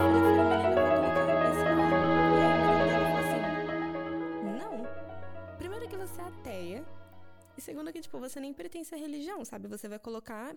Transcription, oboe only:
0, 0, Header, 1, 2, 480
1, 0, Start_track
1, 0, Tempo, 508475
1, 720, Time_signature, 4, 2, 24, 8
1, 9698, End_track
2, 0, Start_track
2, 0, Title_t, "Oboe"
2, 0, Program_c, 0, 68
2, 113, Note_on_c, 0, 70, 49
2, 283, Note_off_c, 0, 70, 0
2, 361, Note_on_c, 0, 70, 37
2, 531, Note_off_c, 0, 70, 0
2, 728, Note_on_c, 0, 68, 37
2, 899, Note_off_c, 0, 68, 0
2, 975, Note_on_c, 0, 68, 46
2, 1146, Note_off_c, 0, 68, 0
2, 1227, Note_on_c, 0, 68, 47
2, 1396, Note_off_c, 0, 68, 0
2, 1462, Note_on_c, 0, 68, 60
2, 1636, Note_off_c, 0, 68, 0
2, 1717, Note_on_c, 0, 68, 58
2, 1889, Note_off_c, 0, 68, 0
2, 1968, Note_on_c, 0, 68, 70
2, 2138, Note_off_c, 0, 68, 0
2, 2213, Note_on_c, 0, 68, 74
2, 2385, Note_off_c, 0, 68, 0
2, 2464, Note_on_c, 0, 68, 63
2, 2635, Note_off_c, 0, 68, 0
2, 2709, Note_on_c, 0, 68, 71
2, 2881, Note_off_c, 0, 68, 0
2, 2960, Note_on_c, 0, 68, 68
2, 3131, Note_off_c, 0, 68, 0
2, 3213, Note_on_c, 0, 68, 62
2, 3382, Note_off_c, 0, 68, 0
2, 3452, Note_on_c, 0, 68, 62
2, 3624, Note_off_c, 0, 68, 0
2, 3701, Note_on_c, 0, 68, 50
2, 3873, Note_off_c, 0, 68, 0
2, 3945, Note_on_c, 0, 68, 45
2, 4118, Note_off_c, 0, 68, 0
2, 4188, Note_on_c, 0, 68, 34
2, 4363, Note_off_c, 0, 68, 0
2, 4559, Note_on_c, 0, 70, 33
2, 4733, Note_off_c, 0, 70, 0
2, 4809, Note_on_c, 0, 70, 44
2, 4982, Note_off_c, 0, 70, 0
2, 5061, Note_on_c, 0, 70, 41
2, 5233, Note_off_c, 0, 70, 0
2, 5307, Note_on_c, 0, 70, 55
2, 5480, Note_off_c, 0, 70, 0
2, 5570, Note_on_c, 0, 70, 60
2, 5737, Note_off_c, 0, 70, 0
2, 5814, Note_on_c, 0, 70, 58
2, 5982, Note_off_c, 0, 70, 0
2, 6064, Note_on_c, 0, 70, 64
2, 6232, Note_off_c, 0, 70, 0
2, 6304, Note_on_c, 0, 70, 62
2, 6475, Note_off_c, 0, 70, 0
2, 6559, Note_on_c, 0, 70, 59
2, 6727, Note_off_c, 0, 70, 0
2, 6807, Note_on_c, 0, 70, 57
2, 6975, Note_off_c, 0, 70, 0
2, 7056, Note_on_c, 0, 70, 47
2, 7224, Note_off_c, 0, 70, 0
2, 7300, Note_on_c, 0, 70, 48
2, 7469, Note_off_c, 0, 70, 0
2, 7556, Note_on_c, 0, 70, 43
2, 7723, Note_off_c, 0, 70, 0
2, 7795, Note_on_c, 0, 70, 37
2, 7965, Note_off_c, 0, 70, 0
2, 8049, Note_on_c, 0, 70, 30
2, 8217, Note_off_c, 0, 70, 0
2, 9698, End_track
0, 0, End_of_file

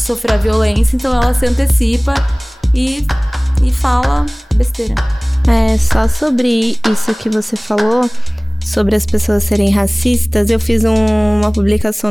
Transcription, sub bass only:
0, 0, Header, 1, 2, 480
1, 0, Start_track
1, 0, Tempo, 468750
1, 779, Time_signature, 4, 2, 24, 8
1, 12099, End_track
2, 0, Start_track
2, 0, Title_t, "Sub bass"
2, 0, Program_c, 0, 38
2, 420, Note_on_c, 0, 38, 84
2, 716, Note_off_c, 0, 38, 0
2, 778, Note_on_c, 0, 36, 101
2, 860, Note_off_c, 0, 36, 0
2, 1140, Note_on_c, 0, 31, 99
2, 1436, Note_off_c, 0, 31, 0
2, 1499, Note_on_c, 0, 36, 101
2, 1796, Note_off_c, 0, 36, 0
2, 1861, Note_on_c, 0, 36, 77
2, 2157, Note_off_c, 0, 36, 0
2, 2341, Note_on_c, 0, 36, 80
2, 2421, Note_off_c, 0, 36, 0
2, 2699, Note_on_c, 0, 36, 101
2, 2781, Note_off_c, 0, 36, 0
2, 3061, Note_on_c, 0, 31, 96
2, 3357, Note_off_c, 0, 31, 0
2, 3420, Note_on_c, 0, 36, 96
2, 3717, Note_off_c, 0, 36, 0
2, 3781, Note_on_c, 0, 36, 77
2, 4077, Note_off_c, 0, 36, 0
2, 4261, Note_on_c, 0, 36, 82
2, 4340, Note_off_c, 0, 36, 0
2, 4618, Note_on_c, 0, 36, 102
2, 4700, Note_off_c, 0, 36, 0
2, 4980, Note_on_c, 0, 31, 97
2, 5276, Note_off_c, 0, 31, 0
2, 5339, Note_on_c, 0, 36, 102
2, 5636, Note_off_c, 0, 36, 0
2, 5699, Note_on_c, 0, 36, 77
2, 5996, Note_off_c, 0, 36, 0
2, 6179, Note_on_c, 0, 36, 82
2, 6259, Note_off_c, 0, 36, 0
2, 8460, Note_on_c, 0, 38, 84
2, 12099, Note_off_c, 0, 38, 0
2, 12099, End_track
0, 0, End_of_file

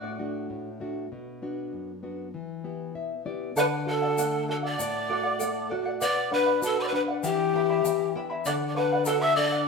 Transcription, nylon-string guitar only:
0, 0, Header, 1, 2, 480
1, 0, Start_track
1, 0, Tempo, 610998
1, 877, Time_signature, 2, 2, 24, 8
1, 7599, End_track
2, 0, Start_track
2, 0, Title_t, "Nylon-string guitar"
2, 0, Program_c, 0, 24
2, 0, Note_on_c, 0, 45, 60
2, 148, Note_on_c, 0, 57, 46
2, 151, Note_on_c, 0, 62, 41
2, 152, Note_on_c, 0, 66, 49
2, 379, Note_off_c, 0, 45, 0
2, 393, Note_on_c, 0, 45, 60
2, 537, Note_off_c, 0, 57, 0
2, 537, Note_off_c, 0, 62, 0
2, 539, Note_off_c, 0, 66, 0
2, 630, Note_on_c, 0, 57, 43
2, 636, Note_on_c, 0, 62, 41
2, 638, Note_on_c, 0, 66, 51
2, 826, Note_off_c, 0, 57, 0
2, 827, Note_off_c, 0, 62, 0
2, 830, Note_off_c, 0, 66, 0
2, 861, Note_off_c, 0, 45, 0
2, 879, Note_on_c, 0, 47, 58
2, 1117, Note_on_c, 0, 59, 43
2, 1121, Note_on_c, 0, 62, 40
2, 1124, Note_on_c, 0, 66, 49
2, 1345, Note_off_c, 0, 47, 0
2, 1356, Note_on_c, 0, 42, 60
2, 1503, Note_off_c, 0, 59, 0
2, 1504, Note_off_c, 0, 62, 0
2, 1507, Note_off_c, 0, 66, 0
2, 1593, Note_on_c, 0, 59, 45
2, 1597, Note_on_c, 0, 62, 41
2, 1601, Note_on_c, 0, 66, 49
2, 1788, Note_off_c, 0, 59, 0
2, 1791, Note_off_c, 0, 62, 0
2, 1793, Note_off_c, 0, 66, 0
2, 1824, Note_off_c, 0, 42, 0
2, 1839, Note_on_c, 0, 52, 60
2, 2076, Note_on_c, 0, 59, 43
2, 2079, Note_on_c, 0, 64, 41
2, 2080, Note_on_c, 0, 67, 49
2, 2306, Note_off_c, 0, 52, 0
2, 2317, Note_off_c, 0, 67, 0
2, 2318, Note_on_c, 0, 47, 58
2, 2320, Note_on_c, 0, 76, 61
2, 2463, Note_off_c, 0, 59, 0
2, 2464, Note_off_c, 0, 64, 0
2, 2543, Note_off_c, 0, 76, 0
2, 2556, Note_on_c, 0, 59, 43
2, 2559, Note_on_c, 0, 64, 42
2, 2560, Note_on_c, 0, 74, 61
2, 2565, Note_on_c, 0, 67, 50
2, 2751, Note_off_c, 0, 59, 0
2, 2752, Note_off_c, 0, 64, 0
2, 2756, Note_off_c, 0, 67, 0
2, 2784, Note_off_c, 0, 74, 0
2, 2786, Note_off_c, 0, 47, 0
2, 2795, Note_on_c, 0, 50, 59
2, 3035, Note_on_c, 0, 66, 52
2, 3271, Note_off_c, 0, 66, 0
2, 3283, Note_on_c, 0, 57, 57
2, 3515, Note_off_c, 0, 57, 0
2, 3526, Note_on_c, 0, 66, 53
2, 3730, Note_off_c, 0, 50, 0
2, 3757, Note_off_c, 0, 66, 0
2, 3764, Note_on_c, 0, 45, 67
2, 4004, Note_on_c, 0, 66, 56
2, 4235, Note_off_c, 0, 66, 0
2, 4252, Note_on_c, 0, 57, 58
2, 4480, Note_off_c, 0, 57, 0
2, 4493, Note_on_c, 0, 66, 57
2, 4693, Note_off_c, 0, 45, 0
2, 4720, Note_off_c, 0, 66, 0
2, 4723, Note_on_c, 0, 47, 69
2, 4963, Note_on_c, 0, 62, 54
2, 5194, Note_off_c, 0, 62, 0
2, 5201, Note_on_c, 0, 66, 59
2, 5433, Note_off_c, 0, 66, 0
2, 5441, Note_on_c, 0, 62, 53
2, 5652, Note_off_c, 0, 47, 0
2, 5673, Note_off_c, 0, 62, 0
2, 5682, Note_on_c, 0, 52, 64
2, 5921, Note_on_c, 0, 59, 55
2, 6152, Note_off_c, 0, 59, 0
2, 6154, Note_off_c, 0, 52, 0
2, 6163, Note_on_c, 0, 52, 57
2, 6393, Note_off_c, 0, 52, 0
2, 6408, Note_on_c, 0, 59, 50
2, 6636, Note_off_c, 0, 59, 0
2, 6643, Note_on_c, 0, 50, 61
2, 6880, Note_on_c, 0, 62, 53
2, 7111, Note_off_c, 0, 62, 0
2, 7120, Note_on_c, 0, 66, 58
2, 7350, Note_off_c, 0, 66, 0
2, 7363, Note_on_c, 0, 62, 55
2, 7569, Note_off_c, 0, 50, 0
2, 7591, Note_off_c, 0, 62, 0
2, 7599, End_track
0, 0, End_of_file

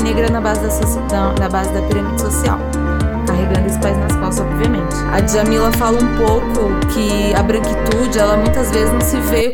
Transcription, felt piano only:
0, 0, Header, 1, 2, 480
1, 0, Start_track
1, 0, Key_signature, -2, "minor"
1, 0, Tempo, 545455
1, 1689, Time_signature, 4, 2, 24, 8
1, 8283, End_track
2, 0, Start_track
2, 0, Title_t, "Felt piano"
2, 0, Program_c, 0, 0
2, 0, Note_on_c, 0, 62, 70
2, 89, Note_off_c, 0, 62, 0
2, 123, Note_on_c, 0, 63, 67
2, 210, Note_off_c, 0, 63, 0
2, 238, Note_on_c, 0, 63, 74
2, 327, Note_off_c, 0, 63, 0
2, 358, Note_on_c, 0, 62, 65
2, 448, Note_off_c, 0, 62, 0
2, 484, Note_on_c, 0, 63, 68
2, 571, Note_off_c, 0, 63, 0
2, 602, Note_on_c, 0, 63, 65
2, 690, Note_off_c, 0, 63, 0
2, 729, Note_on_c, 0, 58, 76
2, 814, Note_off_c, 0, 58, 0
2, 848, Note_on_c, 0, 60, 68
2, 934, Note_off_c, 0, 60, 0
2, 964, Note_on_c, 0, 63, 74
2, 1051, Note_off_c, 0, 63, 0
2, 1090, Note_on_c, 0, 60, 72
2, 1175, Note_off_c, 0, 60, 0
2, 1209, Note_on_c, 0, 60, 78
2, 1380, Note_off_c, 0, 60, 0
2, 1450, Note_on_c, 0, 63, 73
2, 1620, Note_off_c, 0, 63, 0
2, 1687, Note_on_c, 0, 62, 89
2, 1773, Note_off_c, 0, 62, 0
2, 1803, Note_on_c, 0, 58, 70
2, 1891, Note_off_c, 0, 58, 0
2, 1931, Note_on_c, 0, 60, 70
2, 2016, Note_off_c, 0, 60, 0
2, 2049, Note_on_c, 0, 62, 73
2, 2134, Note_off_c, 0, 62, 0
2, 2168, Note_on_c, 0, 62, 75
2, 2254, Note_off_c, 0, 62, 0
2, 2286, Note_on_c, 0, 60, 65
2, 2373, Note_off_c, 0, 60, 0
2, 2406, Note_on_c, 0, 62, 72
2, 2492, Note_off_c, 0, 62, 0
2, 2521, Note_on_c, 0, 62, 71
2, 2609, Note_off_c, 0, 62, 0
2, 2643, Note_on_c, 0, 57, 86
2, 2731, Note_off_c, 0, 57, 0
2, 2765, Note_on_c, 0, 58, 68
2, 2852, Note_off_c, 0, 58, 0
2, 2886, Note_on_c, 0, 60, 74
2, 2972, Note_off_c, 0, 60, 0
2, 3003, Note_on_c, 0, 57, 70
2, 3091, Note_off_c, 0, 57, 0
2, 3121, Note_on_c, 0, 57, 80
2, 3295, Note_off_c, 0, 57, 0
2, 3360, Note_on_c, 0, 60, 77
2, 3534, Note_off_c, 0, 60, 0
2, 3606, Note_on_c, 0, 62, 91
2, 3692, Note_off_c, 0, 62, 0
2, 3724, Note_on_c, 0, 58, 74
2, 3811, Note_off_c, 0, 58, 0
2, 3845, Note_on_c, 0, 60, 73
2, 3932, Note_off_c, 0, 60, 0
2, 3966, Note_on_c, 0, 62, 70
2, 4052, Note_off_c, 0, 62, 0
2, 4086, Note_on_c, 0, 62, 81
2, 4173, Note_off_c, 0, 62, 0
2, 4207, Note_on_c, 0, 60, 71
2, 4293, Note_off_c, 0, 60, 0
2, 4325, Note_on_c, 0, 62, 72
2, 4412, Note_off_c, 0, 62, 0
2, 4450, Note_on_c, 0, 62, 67
2, 4535, Note_off_c, 0, 62, 0
2, 4566, Note_on_c, 0, 57, 86
2, 4653, Note_off_c, 0, 57, 0
2, 4691, Note_on_c, 0, 58, 73
2, 4776, Note_off_c, 0, 58, 0
2, 4813, Note_on_c, 0, 62, 82
2, 4897, Note_off_c, 0, 62, 0
2, 4929, Note_on_c, 0, 58, 76
2, 5014, Note_off_c, 0, 58, 0
2, 5046, Note_on_c, 0, 58, 75
2, 5218, Note_off_c, 0, 58, 0
2, 5289, Note_on_c, 0, 62, 71
2, 5460, Note_off_c, 0, 62, 0
2, 5529, Note_on_c, 0, 60, 87
2, 5614, Note_off_c, 0, 60, 0
2, 5647, Note_on_c, 0, 58, 74
2, 5733, Note_off_c, 0, 58, 0
2, 5766, Note_on_c, 0, 60, 69
2, 5853, Note_off_c, 0, 60, 0
2, 5885, Note_on_c, 0, 62, 71
2, 5972, Note_off_c, 0, 62, 0
2, 5999, Note_on_c, 0, 62, 79
2, 6088, Note_off_c, 0, 62, 0
2, 6121, Note_on_c, 0, 60, 69
2, 6209, Note_off_c, 0, 60, 0
2, 6243, Note_on_c, 0, 63, 72
2, 6331, Note_off_c, 0, 63, 0
2, 6362, Note_on_c, 0, 63, 75
2, 6450, Note_off_c, 0, 63, 0
2, 6478, Note_on_c, 0, 58, 89
2, 6567, Note_off_c, 0, 58, 0
2, 6599, Note_on_c, 0, 60, 74
2, 6688, Note_off_c, 0, 60, 0
2, 6713, Note_on_c, 0, 63, 82
2, 6804, Note_off_c, 0, 63, 0
2, 6842, Note_on_c, 0, 60, 78
2, 6930, Note_off_c, 0, 60, 0
2, 6966, Note_on_c, 0, 60, 83
2, 7138, Note_off_c, 0, 60, 0
2, 7198, Note_on_c, 0, 63, 76
2, 7373, Note_off_c, 0, 63, 0
2, 7440, Note_on_c, 0, 63, 100
2, 7529, Note_off_c, 0, 63, 0
2, 7563, Note_on_c, 0, 60, 79
2, 7650, Note_off_c, 0, 60, 0
2, 7677, Note_on_c, 0, 62, 73
2, 7767, Note_off_c, 0, 62, 0
2, 7801, Note_on_c, 0, 63, 70
2, 7889, Note_off_c, 0, 63, 0
2, 7916, Note_on_c, 0, 63, 90
2, 8006, Note_off_c, 0, 63, 0
2, 8038, Note_on_c, 0, 62, 74
2, 8128, Note_off_c, 0, 62, 0
2, 8158, Note_on_c, 0, 63, 84
2, 8247, Note_off_c, 0, 63, 0
2, 8283, End_track
0, 0, End_of_file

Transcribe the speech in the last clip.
negra na base da, da, na base da pirâmide social. Carregando esse país nas costas, obviamente. A Djamila fala um pouco que a branquitude, ela muitas vezes não se vê